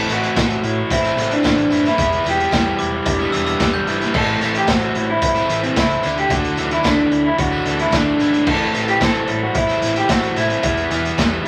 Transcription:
Already playing: A2 E4 A4
0.08 A1 E3 A3 C4 E4, closed hi-hat, tambourine
0.13 F#4
0.22 A3 C4 E4, closed hi-hat
0.35 A1 A2 E3 A3 C4 E4, kick, snare, closed hi-hat, tambourine
0.49 A3 C4 E4, closed hi-hat
0.62 A1 E4, muted overdriven electric guitar stroke, closed hi-hat
0.90 A1 C4 E4, kick, closed hi-hat
1.03 A3 C4 E4, closed hi-hat, tambourine
1.16 A1 E3 A3 C4 E4, closed hi-hat, tambourine
1.31 D4, closed hi-hat
1.43 A1 A2 E3 A3 C4, kick, snare, closed hi-hat, tambourine
1.47 E4
1.57 A3 C4 E4, closed hi-hat, tambourine
1.70 F#1 E3 A3 C4, closed hi-hat, tambourine
1.74 E4
1.84 A3 C4 E4, snare, closed hi-hat
1.97 E1 E2 E3 G3 B3 E4, kick, closed hi-hat
2.02 E4
2.12 closed hi-hat, tambourine
2.24 E1 E3 G3 B3, closed hi-hat, tambourine
2.29 E4 G4
2.37 E4, closed hi-hat, tambourine
2.41 G3 B3
2.51 E1 E3 G3 B3, kick, snare, closed hi-hat, tambourine
2.55 E4
2.65 G3 B3 E4
2.79 E1 E4 D6, muted overdriven electric guitar stroke, closed hi-hat, tambourine
3.06 E1 D4, kick, closed hi-hat, tambourine
3.19 G3 B3 E4, tambourine
3.32 E1 E3 G3 B3 E4 E6, closed hi-hat, tambourine
3.46 E6, closed hi-hat
3.59 E1 E3 G3 B3 E4, kick, snare, closed hi-hat, tambourine
3.74 G3 B3 E4 G6
3.87 G1 E3 G3 B3 E4, closed hi-hat, tambourine
4.00 G3 B3 E4, snare, closed hi-hat
4.13 A1 A2 E3 A3 C4 E4 A4, kick, tambourine, crash
4.28 tambourine
4.41 A1 E3 A3 C4 E4, closed hi-hat, tambourine
4.54 A3 C4 E4 G4, closed hi-hat
4.67 A1 A2 E3 A3 C4 E4 F#4, kick, snare, closed hi-hat, tambourine
4.81 C4 E4, closed hi-hat
4.86 A3
4.95 A1 E4, muted overdriven electric guitar stroke, closed hi-hat
5.10 E4
5.22 A1 E4, kick, closed hi-hat
5.35 A3 C4 E4, closed hi-hat, tambourine
5.49 A1 E3 A3 C4 E4, closed hi-hat, tambourine
5.63 C4, closed hi-hat
5.75 C#2 A2 E3 A3 C4 E4, kick, snare, closed hi-hat, tambourine
5.89 C4 E4, closed hi-hat, tambourine
5.93 A3
6.02 D2 D3 A3 D4 E4, closed hi-hat, tambourine
6.15 A3 D4 E4 G4, closed hi-hat
6.29 D2 D3 A3 D4 E4 F#4, kick, closed hi-hat, tambourine
6.43 closed hi-hat, tambourine
6.56 D2 D3 E3 A3 D4 E4, closed hi-hat, tambourine
6.70 A3 D4 E4, closed hi-hat
6.83 D2 D3 A3 D4, kick, snare, closed hi-hat, tambourine
6.88 E4
6.98 A3 D4 E4
7.11 D2 E4, muted overdriven electric guitar stroke, closed hi-hat
7.26 E4
7.39 D2 D4 F#4, kick, closed hi-hat
7.51 A3 D4 E4, tambourine
7.64 D2 D3 E3 A3 D4 E4, closed hi-hat, tambourine
7.79 E4, closed hi-hat
7.91 D2 D3 A3 D4 E4, kick, snare, closed hi-hat, tambourine
8.05 A3 D4 E4, tambourine
8.19 G#1 D3 A3 D4 E4, closed hi-hat, tambourine
8.32 A3 D4 E4, closed hi-hat
8.45 A1 A2 E3 A3 C4 E4 A4, kick, tambourine, crash
8.61 tambourine
8.72 A1 E3 A3 C4 E4, closed hi-hat, tambourine
8.85 A3 C4 E4 G4, closed hi-hat, tambourine
8.99 A1 A2 E3 A3 C4 E4, kick, snare, closed hi-hat, tambourine
9.03 A4
9.14 A3 C4 E4, closed hi-hat
9.28 A1 E4, muted overdriven electric guitar stroke, closed hi-hat
9.43 F#4
9.54 A1 E4, kick, closed hi-hat
9.67 C4 E4, closed hi-hat, tambourine
9.71 A3
9.81 A1 E3 A3 C4 E4, closed hi-hat, tambourine
9.96 G4, closed hi-hat
10.08 A1 A2 E3 A3 C4 E4 F#4, kick, snare, closed hi-hat, tambourine
10.20 A3 C4 E4, closed hi-hat
10.24 tambourine
10.34 A1 E3 A3 C4 E4, closed hi-hat, tambourine
10.39 E4
10.49 A3 C4 E4, closed hi-hat
10.63 E1 E2 E3 G3 B3 E4, kick, closed hi-hat, tambourine
10.77 closed hi-hat, tambourine
10.90 E1 E3 G3 B3 E4, closed hi-hat, tambourine
11.03 G3 B3 E4, closed hi-hat
11.17 E1 E3 G3 B3 E4, kick, snare, closed hi-hat, tambourine
11.29 G3 B3 E4
11.44 muted overdriven electric guitar stroke

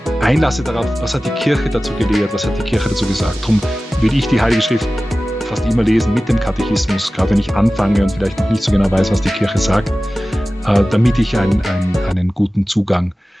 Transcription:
Already playing: B2 E3 G#3 E4
0.06 A1 G#3 B3 E4 G#4 B4, closed hi-hat, shaker
0.23 cross-stick, shaker
0.36 B1 E3 F#3 B3 E4 F#4 F#5, shaker
0.53 shaker
0.65 E4 F#4 B4, cross-stick, closed hi-hat, shaker
0.82 B1 F#3 B3 E4 F#4 D#5, shaker
0.95 shaker
1.12 shaker
1.24 F#3 B3 E4 F#4 B4 E5, closed hi-hat, shaker
1.41 cross-stick, shaker
1.54 F#1 C#3 G#3 A3 C#4 F#4 G#4 F#5, shaker
1.71 muted steel-string acoustic guitar stroke, shaker
1.84 A3 C#4 F#4 G#4, closed hi-hat, shaker
2.01 G#1 B4, shaker
2.14 C#5, cross-stick, clap, shaker
2.31 shaker
2.43 F#1 A3 C#4 F#4 G#4, closed hi-hat, shaker
2.60 cross-stick, shaker
2.73 G#1 D#3 G#3 B3 D#4 F#4 G#4 B4, kick, crash, downlifter, shaker
2.90 shaker
3.03 D#4 F#4 B4, cross-stick, closed hi-hat, shaker
3.20 G#1 B3 D#4 F#4 G#4 D#5, kick, shaker
3.33 shaker
3.49 shaker
3.62 B3 D#4 F#4 G#4 B4 D#5, kick, closed hi-hat, shaker
3.79 shaker
3.92 F#1 C#5, kick, shaker
4.09 muted steel-string acoustic guitar stroke, cross-stick, shaker
4.22 B3 D#4 F#4 G#4 B4, closed hi-hat, shaker
4.39 G#1, shaker
4.51 D#5, cross-stick, clap, shaker
4.68 shaker
4.81 F#1 B3 D#4 F#4 G#4 B4, closed hi-hat, shaker
4.98 cross-stick, shaker
5.11 G#1 B3 D#4 F#4 G#4 B4, kick, shaker
5.28 shaker
5.41 D#4 F#4 B4, cross-stick, closed hi-hat, shaker
5.57 G#1 B3 D#4 F#4 G#4 D#5, kick, shaker
5.71 shaker
5.87 shaker
6.00 B3 D#4 F#4 G#4 B4 D#5, kick, closed hi-hat, shaker
6.17 cross-stick, shaker
6.30 F#1 C#5, shaker
6.46 muted steel-string acoustic guitar stroke, shaker
6.59 B3 D#4 F#4 G#4 B4, closed hi-hat, shaker
6.76 G#1, kick, shaker
6.89 D#5, cross-stick, clap, shaker
7.06 shaker
7.19 G#1 B3 D#4 F#4 G#4 B4, kick, closed hi-hat, shaker
7.36 shaker
7.49 A1 C#3 E3 A3 C#4 E4 A4 C#5, kick, shaker
7.66 shaker
7.78 E4 A4 C#5, cross-stick, closed hi-hat, shaker
7.95 A1 A3 C#4 E4 A4 E5, kick, shaker
8.08 shaker
8.25 shaker
8.37 A3 C#4 E4 A4 C#5 E5, kick, closed hi-hat, shaker
8.55 shaker
8.67 E1 D#5, kick, shaker
8.84 muted steel-string acoustic guitar stroke, cross-stick, shaker
8.97 A3 C#4 E4 A4 C#5, closed hi-hat, shaker
9.14 F#1, shaker
9.27 E5, cross-stick, clap, shaker
9.44 shaker
9.56 E1 A3 C#4 E4 A4 C#5, closed hi-hat, shaker
9.73 cross-stick, shaker
9.86 F#1 F#3 A3 C#4 F#4 A4 C#5, kick, shaker
10.03 shaker
10.16 F#4 A4 C#5, cross-stick, closed hi-hat, shaker
10.32 F#1 A3 C#4 F#4 A4 D#5, kick, shaker
10.46 shaker
10.62 shaker
10.75 A3 C#4 F#4 A4 C#5 D#5, kick, closed hi-hat, shaker
10.92 cross-stick, shaker
11.05 E1 C#5, shaker
11.22 muted steel-string acoustic guitar stroke, shaker
11.34 A3 C#4 F#4 A4 B4 C#5, closed hi-hat, shaker
11.52 F#1, kick, shaker
11.64 D#5, cross-stick, clap, shaker
11.81 shaker
11.94 F#1 A3 C#4 F#4 A4 C#5, closed hi-hat, shaker

